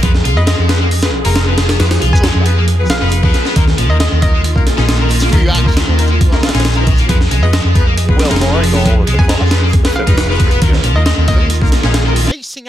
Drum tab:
HH |x---x---x---x---o-x---o-x---x-x-|x-x-x---x---x---x---x---x---x---|x---x---x---x---x---x---x---o---|x---x---x---x---x---xxxxx---x-x-|
SD |--o-----o---o-----o-----o---o-o-|o-o-----o-----------o-------o-o-|--o-----o-----------o-o-o-----o-|--------o---------o-ooooo-------|
BD |o-------------------------------|------o-------------------o-----|o-----------o-----o-------------|o-----o---------o-----------o---|

HH |x---x---x---x---x---xxxxx---o---|x---x---x---x---x-x---x-x---x-x-|x---x---x---x---x---x---x---o---|
SD |--o-----o-----------ooooo-----o-|--------o---o-----o-----o-------|--o-----o-----------o-o-o-----o-|
BD |o-----------o-----o-------------|o-----o---------o-----o-----o---|o-----------o-----o-------------|